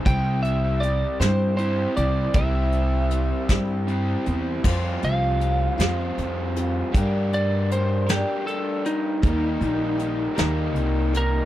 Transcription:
<<
  \new Staff \with { instrumentName = "Lead electric guitar" } { \time 6/8 \key c \mixolydian \tempo 4. = 52 g''8 e''8 d''8 c''8 c''8 d''8 | e''2 r4 | \key g \minor r8 f''2~ f''8~ | f''8 d''8 c''8 g'8 a'8 ees'8~ |
ees'4. r4 bes'8 | }
  \new Staff \with { instrumentName = "Overdriven electric guitar" } { \time 6/8 \key c \mixolydian <c g c' e' g'>2 <c g c' e' g'>4 | <c g c' e' g'>2 <c g c' e' g'>4 | \key g \minor <f g c' f' c''>4. <f g c' f' c''>4. | <g d' g' bes'>4. <g d' g' bes'>4. |
<ees g bes g' bes'>4. <ees g bes g' bes'>4. | }
  \new Staff \with { instrumentName = "Twelve-string acoustic guitar" } { \time 6/8 \key c \mixolydian <c g c' e' g'>4 <g c' e' g'>8 <c g c' e' g'>4 <c' e' g'>8 | <c g c' e' g'>4 <g c' e' g'>8 <c g c' e' g'>4 <c' e' g'>8 | \key g \minor <f c' f' g'>4 <f c' f' g'>8 <f c' f' g'>4 <c' f' g'>8 | <g, d g bes d' g'>4 <g bes d' g'>8 <g, d g bes d' g'>4 <g bes g'>8 |
<ees g bes ees' g'>4 <g bes ees' g'>8 <ees g bes ees' g'>4 <bes ees' g'>8 | }
  \new Staff \with { instrumentName = "Upright bass" } { \clef bass \time 6/8 \key c \mixolydian c,4. g,4 c,8 | c,4. g,4 e,8 | \key g \minor f,8 c,4 f,8 f,4 | g,2 r4 |
ees,8 bes,,4 ees,8 c,4 | }
  \new DrumStaff \with { instrumentName = "Drums" } \drummode { \time 6/8 <hh bd>8 hh8 hh8 <hh sn>8 hh8 hh8 | <hh bd>8 hh8 hh8 <hh bd sn>8 hh8 hh8 | <cymc bd>8 hh8 hh8 <hh sn>8 hh8 hh8 | <hh bd>8 hh8 hh8 <hh sn>8 hh8 hh8 |
<hh bd>8 hh8 hh8 <hh sn>8 hh8 hh8 | }
>>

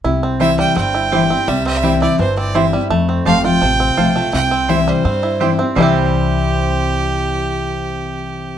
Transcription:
<<
  \new Staff \with { instrumentName = "Fiddle" } { \time 4/4 \key c \major \tempo 4 = 168 r4 e''8 g''8 g''2 | e''8 e''4 d''8 c''8 d''8 e''8. r16 | r4 f''8 g''2~ g''8 | g''4 e''8 c''2 r8 |
g'1~ | g'1 | }
  \new Staff \with { instrumentName = "Mandolin" } { \time 4/4 \key c \major r4 <c' e' c'' g''>16 r4. r16 <c' e' c'' g''>16 r8. | r4 <c' e' c'' g''>16 r4. r16 <c' e' c'' g''>16 r8. | r4 <c' f' c'' a''>16 r4. r16 <c' f' c'' a''>16 r8. | r4 <c' e' c'' g''>16 r4. r16 <c' e' c'' g''>16 r8. |
<c' e' c'' g''>1~ | <c' e' c'' g''>1 | }
  \new Staff \with { instrumentName = "Five-string banjo" } { \time 4/4 \key c \major e'8 c'8 e'8 g8 c'8 e'8 g'8 c'8 | g8 c'8 g'8 e'8 e8 c'8 e'8 g8 | a8 c'8 g'8 f'8 f8 c'8 f'8 a8 | e'8 c'8 e'8 g8 c'8 e'8 g'8 c'8 |
<g c' e' g'>1~ | <g c' e' g'>1 | }
  \new Staff \with { instrumentName = "Steel-string acoustic guitar" } { \time 4/4 \key c \major << { r4 <e g c' e'>4 r4 <e g c' e'>8 <c' e'>8 | r4 <e g c' e'>4 r4 <e g c' e'>8 <c' e'>8 | r4 <f a c' f'>8 <c' f'>8 r4 <f a c' f'>8 <c' f'>8 | r4 <e g c' e'>4 r4 <e g c' e'>8 <c' e'>8 |
<c e g c' e'>1~ | <c e g c' e'>1 | } \\ { c2 g,2 | c2 g,2 | f,2 c2 | c2 g,2 |
r1 | r1 | } >> }
  \new Staff \with { instrumentName = "Upright bass" } { \clef bass \time 4/4 \key c \major c,2 g,,2 | c,2 g,,2 | f,4 g,,4 a,,4 b,,4 | c,2 g,2 |
c,1~ | c,1 | }
>>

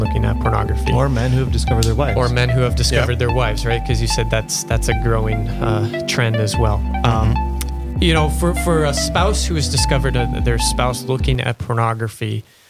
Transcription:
<<
  \new Staff \with { instrumentName = "Synth pluck" } { \time 4/4 \key c \major \tempo 4 = 148 a''4 g''4 a''2 | g''4 f''4 e''2 | a''4 g''4 a''2 | g''4 f''4. e''4 d''8 |
a''4 g''4 a''2 | g''4 f''4 e''2 | a''4 g''4 a''2 | }
  \new Staff \with { instrumentName = "Ambient pad" } { \time 4/4 \key c \major << { <e d'>1~ | <e d'>1 | <g f'>1~ | <g f'>1 |
<e d'>1~ | <e d'>1 | <a g'>1 | } \\ { <c b>1~ | <c b>1 | <d b>1~ | <d b>1 |
<c b>1~ | <c b>1~ | <c b>1 | } >> }
  \new Staff \with { instrumentName = "808-style bass" } { \clef bass \time 4/4 \key c \major c,4. c,2 c,8 | c,2~ c,8 c,8. e,8. | g,,4. g,,4~ g,,16 r8. g,,8 | g,,2 r2 |
c,4. c,2 c,8 | c,2~ c,8 c,8. e,8. | a,,4. a,,4~ a,,16 r8. a,,8 | }
>>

